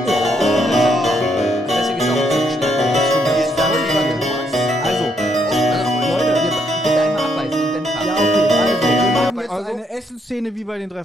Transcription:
harpsichord
0.08 A#2 F#4
0.25 F4
0.41 G#2 C#4
0.56 A#2
0.72 B2 D#4
1.04 A#2 F4
1.21 F#2
1.37 G#2
1.69 A#2 F#4
2.00 B2 G#4
2.15 C#3
2.30 D#3 F#4
2.62 C#3 F4
2.79 B2
2.94 C#3 E4 E5
3.11 C#5
3.25 D#3 D#5
3.57 E3 E4 C#5
3.73 A#4
3.89 D#3 B4
4.21 C#3 C#5
4.53 B2 D#5
4.69 E5
4.85 A#2 F#5
5.18 G#2 E5
5.34 D#5
5.52 B2 D#4 G#5
5.85 B3
6.02 C#4
6.19 D#4
6.35 E4
6.51 F#4
6.68 E4
6.84 D#3 D#4 D#5
7.18 C#4
7.52 D#4
7.85 E4
8.01 D#4
8.17 G#2 D#4 B4
8.34 D#4
8.50 A#2 E4 D#5
8.66 C#5
8.82 B2 D#4 B4
8.99 B3
9.15 C#4

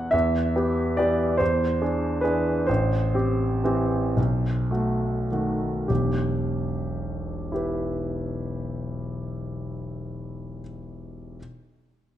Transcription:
grand piano
Already playing: F#5
0.11 E2 E5
0.56 B3 G4
0.97 E3 B3 G4 D5
1.38 E2 C5
1.81 D4 G#4
2.21 E3 D4 G#4 B4
2.67 A1 C5
3.14 C4 G4
3.64 E3 C4 G4
4.17 B1
4.71 A3 F#4
5.32 D#3 A3 F#4
5.88 E1 B1 G4
7.52 E4 G4
7.56 B4

